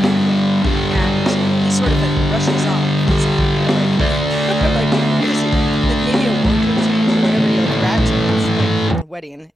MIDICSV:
0, 0, Header, 1, 3, 480
1, 0, Start_track
1, 0, Tempo, 610998
1, 1464, Time_signature, 4, 2, 24, 8
1, 7084, End_track
2, 0, Start_track
2, 0, Title_t, "Distorted electric guitar"
2, 0, Program_c, 0, 30
2, 0, Note_on_c, 0, 43, 87
2, 0, Note_on_c, 0, 50, 84
2, 0, Note_on_c, 0, 55, 108
2, 485, Note_off_c, 0, 43, 0
2, 495, Note_on_c, 0, 43, 82
2, 499, Note_off_c, 0, 50, 0
2, 508, Note_off_c, 0, 55, 0
2, 509, Note_on_c, 0, 50, 85
2, 524, Note_on_c, 0, 55, 87
2, 1437, Note_off_c, 0, 43, 0
2, 1447, Note_on_c, 0, 43, 88
2, 1451, Note_off_c, 0, 50, 0
2, 1459, Note_off_c, 0, 55, 0
2, 1463, Note_on_c, 0, 50, 99
2, 1475, Note_on_c, 0, 55, 98
2, 2399, Note_off_c, 0, 43, 0
2, 2408, Note_off_c, 0, 50, 0
2, 2411, Note_on_c, 0, 43, 69
2, 2413, Note_off_c, 0, 55, 0
2, 2425, Note_on_c, 0, 50, 84
2, 2437, Note_on_c, 0, 55, 92
2, 3113, Note_off_c, 0, 50, 0
2, 3121, Note_off_c, 0, 43, 0
2, 3123, Note_on_c, 0, 50, 90
2, 3134, Note_off_c, 0, 55, 0
2, 3138, Note_on_c, 0, 57, 90
2, 3148, Note_on_c, 0, 62, 101
2, 4077, Note_off_c, 0, 50, 0
2, 4081, Note_off_c, 0, 62, 0
2, 4090, Note_on_c, 0, 62, 100
2, 4105, Note_off_c, 0, 57, 0
2, 4108, Note_on_c, 0, 57, 78
2, 4122, Note_on_c, 0, 50, 75
2, 5041, Note_off_c, 0, 62, 0
2, 5049, Note_off_c, 0, 57, 0
2, 5057, Note_off_c, 0, 50, 0
2, 5060, Note_on_c, 0, 45, 93
2, 5076, Note_on_c, 0, 52, 86
2, 5093, Note_on_c, 0, 57, 103
2, 6005, Note_off_c, 0, 57, 0
2, 6007, Note_off_c, 0, 45, 0
2, 6014, Note_on_c, 0, 57, 84
2, 6015, Note_off_c, 0, 52, 0
2, 6028, Note_on_c, 0, 52, 77
2, 6045, Note_on_c, 0, 45, 69
2, 6967, Note_off_c, 0, 57, 0
2, 6974, Note_off_c, 0, 52, 0
2, 6982, Note_off_c, 0, 45, 0
2, 7084, End_track
3, 0, Start_track
3, 0, Title_t, "Drums"
3, 27, Note_on_c, 9, 46, 64
3, 29, Note_on_c, 9, 38, 115
3, 105, Note_off_c, 9, 46, 0
3, 108, Note_off_c, 9, 38, 0
3, 506, Note_on_c, 9, 46, 56
3, 507, Note_on_c, 9, 36, 117
3, 585, Note_off_c, 9, 46, 0
3, 586, Note_off_c, 9, 36, 0
3, 747, Note_on_c, 9, 36, 81
3, 826, Note_off_c, 9, 36, 0
3, 989, Note_on_c, 9, 46, 64
3, 991, Note_on_c, 9, 38, 118
3, 1067, Note_off_c, 9, 46, 0
3, 1070, Note_off_c, 9, 38, 0
3, 1464, Note_on_c, 9, 36, 116
3, 1467, Note_on_c, 9, 46, 60
3, 1542, Note_off_c, 9, 36, 0
3, 1545, Note_off_c, 9, 46, 0
3, 1702, Note_on_c, 9, 36, 83
3, 1780, Note_off_c, 9, 36, 0
3, 1942, Note_on_c, 9, 46, 67
3, 1944, Note_on_c, 9, 38, 102
3, 2020, Note_off_c, 9, 46, 0
3, 2023, Note_off_c, 9, 38, 0
3, 2417, Note_on_c, 9, 46, 66
3, 2419, Note_on_c, 9, 36, 114
3, 2495, Note_off_c, 9, 46, 0
3, 2498, Note_off_c, 9, 36, 0
3, 2659, Note_on_c, 9, 36, 92
3, 2738, Note_off_c, 9, 36, 0
3, 2895, Note_on_c, 9, 46, 68
3, 2898, Note_on_c, 9, 38, 112
3, 2974, Note_off_c, 9, 46, 0
3, 2976, Note_off_c, 9, 38, 0
3, 3139, Note_on_c, 9, 36, 110
3, 3217, Note_off_c, 9, 36, 0
3, 3381, Note_on_c, 9, 46, 66
3, 3459, Note_off_c, 9, 46, 0
3, 3621, Note_on_c, 9, 36, 93
3, 3700, Note_off_c, 9, 36, 0
3, 3864, Note_on_c, 9, 46, 65
3, 3866, Note_on_c, 9, 38, 114
3, 3942, Note_off_c, 9, 46, 0
3, 3945, Note_off_c, 9, 38, 0
3, 4339, Note_on_c, 9, 46, 56
3, 4341, Note_on_c, 9, 36, 105
3, 4418, Note_off_c, 9, 46, 0
3, 4420, Note_off_c, 9, 36, 0
3, 4582, Note_on_c, 9, 36, 82
3, 4660, Note_off_c, 9, 36, 0
3, 4820, Note_on_c, 9, 46, 57
3, 4822, Note_on_c, 9, 38, 126
3, 4899, Note_off_c, 9, 46, 0
3, 4901, Note_off_c, 9, 38, 0
3, 5064, Note_on_c, 9, 36, 111
3, 5143, Note_off_c, 9, 36, 0
3, 5317, Note_on_c, 9, 38, 65
3, 5395, Note_off_c, 9, 38, 0
3, 5556, Note_on_c, 9, 38, 73
3, 5635, Note_off_c, 9, 38, 0
3, 5680, Note_on_c, 9, 38, 67
3, 5759, Note_off_c, 9, 38, 0
3, 5794, Note_on_c, 9, 48, 75
3, 5872, Note_off_c, 9, 48, 0
3, 6033, Note_on_c, 9, 48, 86
3, 6112, Note_off_c, 9, 48, 0
3, 6147, Note_on_c, 9, 47, 78
3, 6226, Note_off_c, 9, 47, 0
3, 6268, Note_on_c, 9, 36, 117
3, 6272, Note_on_c, 9, 47, 84
3, 6346, Note_off_c, 9, 36, 0
3, 6351, Note_off_c, 9, 47, 0
3, 6511, Note_on_c, 9, 45, 93
3, 6590, Note_off_c, 9, 45, 0
3, 6629, Note_on_c, 9, 45, 76
3, 6708, Note_off_c, 9, 45, 0
3, 6753, Note_on_c, 9, 45, 99
3, 6832, Note_off_c, 9, 45, 0
3, 6993, Note_on_c, 9, 43, 109
3, 7071, Note_off_c, 9, 43, 0
3, 7084, End_track
0, 0, End_of_file